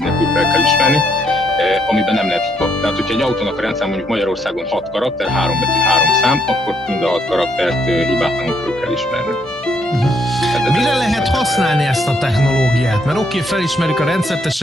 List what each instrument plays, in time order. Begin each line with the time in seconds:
0.03 grand piano F1, violin A5
0.25 grand piano D4
0.44 grand piano F5
0.64 grand piano D5
0.86 grand piano C5
1.06 grand piano D5
1.26 grand piano C5, violin G5
1.49 grand piano D5
1.71 grand piano C5
1.94 grand piano D5
2.14 grand piano E5, violin F5
2.38 grand piano D5
2.59 grand piano G1, violin D5
2.83 grand piano D4
3.05 grand piano D5
3.29 grand piano B4
3.50 grand piano A4
3.72 grand piano D5
3.94 grand piano C5
4.15 grand piano D5
4.38 grand piano C5
4.61 grand piano D5
4.83 grand piano E5
5.05 grand piano D5
5.25 grand piano C2, violin A5
5.68 grand piano E4
6.09 grand piano G4
6.48 grand piano C5, violin G5
6.88 grand piano G4, violin F5
7.08 violin E5
7.27 grand piano E4, violin F5
7.68 grand piano C2, violin E5
8.09 grand piano F4
8.48 grand piano A4, violin D5
8.68 violin B4
8.86 violin C5, grand piano D5
9.27 grand piano A4
9.46 violin D5
9.63 grand piano F4, violin E5
9.84 violin F5
10.02 grand piano B1, violin G#5
10.41 grand piano F4
10.80 grand piano B4
11.17 grand piano D5, violin G5
11.57 grand piano B4
11.93 grand piano F4, violin F5
12.33 grand piano C2, violin E5
12.73 grand piano E4
12.93 violin C5
13.11 grand piano G4, violin D5
13.48 violin C5, grand piano C5
13.88 grand piano G4
14.24 grand piano E4, violin E5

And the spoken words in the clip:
nélkül fel kell ismerni, uh, amiben nem lehet hiba. Tehát, hogyha egy autónak a rendszám mondjuk Magyarországon 6 karakter, 3 betű, 3 szám, akkor mind a 6 karaktert uh, hibátlanul föl kell ismerni. Tehát ez- Mire lehet használni ezt a technológiát? Mert oké, okay, felismerik a rendszert, és